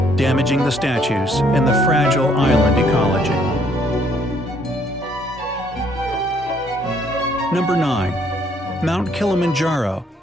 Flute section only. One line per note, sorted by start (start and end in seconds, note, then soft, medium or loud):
0.21 0.56 D5 medium
0.58 0.64 B5 medium
0.77 0.83 G5 medium
0.96 1.31 A5 medium
1.32 1.67 A#5 medium
1.68 2.04 F#6 medium
2.04 2.10 E6 medium
2.23 2.29 F#5 medium
2.40 2.76 D5 medium
2.78 2.84 B5 medium
2.96 3.14 A5 medium
3.15 3.32 G5 medium
3.34 3.52 F#5 medium
3.52 4.22 D5 medium
4.47 4.53 F#5 medium
4.66 5.02 D5 medium
5.04 5.40 B5 medium
5.40 5.58 A5 medium
5.59 5.76 F#5 medium
5.77 5.83 G5 medium
5.94 6.65 G5 medium
6.67 6.84 F#5 medium
6.85 7.21 E5 medium
7.20 7.38 C#6 medium
7.38 7.56 A#5 medium
7.55 7.92 F#5 medium
7.93 8.85 F#5 medium
9.06 9.40 D5 medium
9.42 9.76 B5 medium